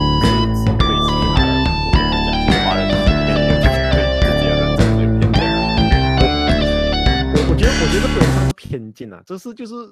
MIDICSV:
0, 0, Header, 1, 5, 480
1, 0, Start_track
1, 0, Tempo, 568720
1, 679, Time_signature, 4, 2, 24, 8
1, 7184, End_track
2, 0, Start_track
2, 0, Title_t, "Lead electric guitar"
2, 0, Program_c, 0, 29
2, 0, Note_on_c, 0, 83, 95
2, 357, Note_off_c, 0, 83, 0
2, 682, Note_on_c, 0, 86, 99
2, 917, Note_off_c, 0, 86, 0
2, 920, Note_on_c, 0, 83, 102
2, 1149, Note_off_c, 0, 83, 0
2, 1152, Note_on_c, 0, 81, 96
2, 1379, Note_off_c, 0, 81, 0
2, 1402, Note_on_c, 0, 81, 91
2, 1648, Note_off_c, 0, 81, 0
2, 1654, Note_on_c, 0, 83, 100
2, 1793, Note_off_c, 0, 83, 0
2, 1797, Note_on_c, 0, 81, 91
2, 1962, Note_off_c, 0, 81, 0
2, 1966, Note_on_c, 0, 79, 97
2, 2121, Note_off_c, 0, 79, 0
2, 2121, Note_on_c, 0, 78, 94
2, 2285, Note_off_c, 0, 78, 0
2, 2285, Note_on_c, 0, 76, 94
2, 2441, Note_off_c, 0, 76, 0
2, 2445, Note_on_c, 0, 74, 93
2, 2597, Note_off_c, 0, 74, 0
2, 2600, Note_on_c, 0, 76, 92
2, 2838, Note_off_c, 0, 76, 0
2, 2841, Note_on_c, 0, 74, 83
2, 3063, Note_off_c, 0, 74, 0
2, 3071, Note_on_c, 0, 76, 86
2, 3297, Note_off_c, 0, 76, 0
2, 3309, Note_on_c, 0, 74, 85
2, 3999, Note_off_c, 0, 74, 0
2, 4510, Note_on_c, 0, 81, 100
2, 4875, Note_off_c, 0, 81, 0
2, 4878, Note_on_c, 0, 79, 101
2, 5213, Note_off_c, 0, 79, 0
2, 5217, Note_on_c, 0, 78, 100
2, 5471, Note_on_c, 0, 76, 88
2, 5474, Note_off_c, 0, 78, 0
2, 5582, Note_off_c, 0, 76, 0
2, 5586, Note_on_c, 0, 74, 87
2, 5839, Note_off_c, 0, 74, 0
2, 5846, Note_on_c, 0, 78, 79
2, 6065, Note_off_c, 0, 78, 0
2, 7184, End_track
3, 0, Start_track
3, 0, Title_t, "Clean electric guitar"
3, 0, Program_c, 1, 27
3, 0, Note_on_c, 1, 38, 105
3, 175, Note_off_c, 1, 38, 0
3, 179, Note_on_c, 1, 45, 95
3, 662, Note_off_c, 1, 45, 0
3, 669, Note_on_c, 1, 38, 98
3, 1146, Note_off_c, 1, 38, 0
3, 1155, Note_on_c, 1, 48, 93
3, 1390, Note_off_c, 1, 48, 0
3, 1642, Note_on_c, 1, 38, 113
3, 2121, Note_off_c, 1, 38, 0
3, 2121, Note_on_c, 1, 43, 92
3, 2592, Note_off_c, 1, 43, 0
3, 2602, Note_on_c, 1, 38, 113
3, 3084, Note_off_c, 1, 38, 0
3, 3084, Note_on_c, 1, 48, 99
3, 3554, Note_off_c, 1, 48, 0
3, 3567, Note_on_c, 1, 38, 104
3, 4029, Note_off_c, 1, 38, 0
3, 4032, Note_on_c, 1, 45, 96
3, 4505, Note_off_c, 1, 45, 0
3, 4515, Note_on_c, 1, 45, 110
3, 4982, Note_off_c, 1, 45, 0
3, 4986, Note_on_c, 1, 48, 105
3, 5223, Note_on_c, 1, 50, 102
3, 5224, Note_off_c, 1, 48, 0
3, 5463, Note_off_c, 1, 50, 0
3, 5466, Note_on_c, 1, 38, 103
3, 5944, Note_off_c, 1, 38, 0
3, 5963, Note_on_c, 1, 48, 102
3, 6433, Note_off_c, 1, 48, 0
3, 6436, Note_on_c, 1, 38, 102
3, 6909, Note_off_c, 1, 38, 0
3, 6924, Note_on_c, 1, 48, 104
3, 7184, Note_off_c, 1, 48, 0
3, 7184, End_track
4, 0, Start_track
4, 0, Title_t, "Fingered electric bass"
4, 0, Program_c, 2, 33
4, 0, Note_on_c, 2, 26, 91
4, 167, Note_off_c, 2, 26, 0
4, 193, Note_on_c, 2, 33, 93
4, 642, Note_off_c, 2, 33, 0
4, 676, Note_on_c, 2, 26, 97
4, 1123, Note_off_c, 2, 26, 0
4, 1160, Note_on_c, 2, 36, 101
4, 1382, Note_off_c, 2, 36, 0
4, 1394, Note_on_c, 2, 26, 85
4, 1619, Note_off_c, 2, 26, 0
4, 1632, Note_on_c, 2, 26, 93
4, 2081, Note_off_c, 2, 26, 0
4, 2120, Note_on_c, 2, 31, 101
4, 2565, Note_off_c, 2, 31, 0
4, 2595, Note_on_c, 2, 26, 97
4, 3043, Note_off_c, 2, 26, 0
4, 3076, Note_on_c, 2, 36, 94
4, 3523, Note_off_c, 2, 36, 0
4, 3562, Note_on_c, 2, 26, 102
4, 4006, Note_off_c, 2, 26, 0
4, 4041, Note_on_c, 2, 33, 96
4, 4486, Note_off_c, 2, 33, 0
4, 4525, Note_on_c, 2, 33, 100
4, 4967, Note_off_c, 2, 33, 0
4, 4996, Note_on_c, 2, 36, 96
4, 5219, Note_off_c, 2, 36, 0
4, 5239, Note_on_c, 2, 38, 100
4, 5461, Note_off_c, 2, 38, 0
4, 5473, Note_on_c, 2, 26, 92
4, 5921, Note_off_c, 2, 26, 0
4, 5961, Note_on_c, 2, 36, 98
4, 6406, Note_off_c, 2, 36, 0
4, 6443, Note_on_c, 2, 26, 95
4, 6887, Note_off_c, 2, 26, 0
4, 6924, Note_on_c, 2, 36, 100
4, 7184, Note_off_c, 2, 36, 0
4, 7184, End_track
5, 0, Start_track
5, 0, Title_t, "Drums"
5, 199, Note_on_c, 9, 43, 88
5, 200, Note_on_c, 9, 38, 78
5, 283, Note_off_c, 9, 43, 0
5, 285, Note_off_c, 9, 38, 0
5, 562, Note_on_c, 9, 47, 77
5, 647, Note_off_c, 9, 47, 0
5, 677, Note_on_c, 9, 36, 106
5, 678, Note_on_c, 9, 43, 84
5, 761, Note_off_c, 9, 36, 0
5, 762, Note_off_c, 9, 43, 0
5, 1033, Note_on_c, 9, 43, 84
5, 1117, Note_off_c, 9, 43, 0
5, 1158, Note_on_c, 9, 36, 105
5, 1159, Note_on_c, 9, 47, 81
5, 1242, Note_off_c, 9, 36, 0
5, 1244, Note_off_c, 9, 47, 0
5, 1398, Note_on_c, 9, 43, 89
5, 1482, Note_off_c, 9, 43, 0
5, 1630, Note_on_c, 9, 43, 87
5, 1634, Note_on_c, 9, 36, 106
5, 1715, Note_off_c, 9, 43, 0
5, 1718, Note_off_c, 9, 36, 0
5, 2109, Note_on_c, 9, 43, 86
5, 2111, Note_on_c, 9, 38, 82
5, 2194, Note_off_c, 9, 43, 0
5, 2195, Note_off_c, 9, 38, 0
5, 2471, Note_on_c, 9, 47, 84
5, 2555, Note_off_c, 9, 47, 0
5, 2587, Note_on_c, 9, 43, 87
5, 2594, Note_on_c, 9, 36, 112
5, 2671, Note_off_c, 9, 43, 0
5, 2679, Note_off_c, 9, 36, 0
5, 2956, Note_on_c, 9, 43, 88
5, 3040, Note_off_c, 9, 43, 0
5, 3077, Note_on_c, 9, 36, 97
5, 3078, Note_on_c, 9, 47, 81
5, 3161, Note_off_c, 9, 36, 0
5, 3162, Note_off_c, 9, 47, 0
5, 3317, Note_on_c, 9, 43, 91
5, 3401, Note_off_c, 9, 43, 0
5, 3560, Note_on_c, 9, 36, 111
5, 3565, Note_on_c, 9, 43, 88
5, 3644, Note_off_c, 9, 36, 0
5, 3649, Note_off_c, 9, 43, 0
5, 4045, Note_on_c, 9, 43, 87
5, 4046, Note_on_c, 9, 38, 81
5, 4129, Note_off_c, 9, 43, 0
5, 4131, Note_off_c, 9, 38, 0
5, 4409, Note_on_c, 9, 47, 81
5, 4494, Note_off_c, 9, 47, 0
5, 4521, Note_on_c, 9, 36, 116
5, 4523, Note_on_c, 9, 43, 92
5, 4605, Note_off_c, 9, 36, 0
5, 4607, Note_off_c, 9, 43, 0
5, 4875, Note_on_c, 9, 43, 82
5, 4959, Note_off_c, 9, 43, 0
5, 4999, Note_on_c, 9, 36, 108
5, 5083, Note_off_c, 9, 36, 0
5, 5239, Note_on_c, 9, 36, 114
5, 5240, Note_on_c, 9, 43, 94
5, 5324, Note_off_c, 9, 36, 0
5, 5325, Note_off_c, 9, 43, 0
5, 5481, Note_on_c, 9, 43, 93
5, 5566, Note_off_c, 9, 43, 0
5, 5961, Note_on_c, 9, 36, 106
5, 5964, Note_on_c, 9, 43, 89
5, 6045, Note_off_c, 9, 36, 0
5, 6048, Note_off_c, 9, 43, 0
5, 6205, Note_on_c, 9, 38, 65
5, 6289, Note_off_c, 9, 38, 0
5, 6321, Note_on_c, 9, 43, 81
5, 6406, Note_off_c, 9, 43, 0
5, 6441, Note_on_c, 9, 36, 103
5, 6442, Note_on_c, 9, 49, 119
5, 6525, Note_off_c, 9, 36, 0
5, 6527, Note_off_c, 9, 49, 0
5, 6682, Note_on_c, 9, 46, 60
5, 6767, Note_off_c, 9, 46, 0
5, 6930, Note_on_c, 9, 46, 78
5, 6932, Note_on_c, 9, 38, 107
5, 7015, Note_off_c, 9, 46, 0
5, 7016, Note_off_c, 9, 38, 0
5, 7184, End_track
0, 0, End_of_file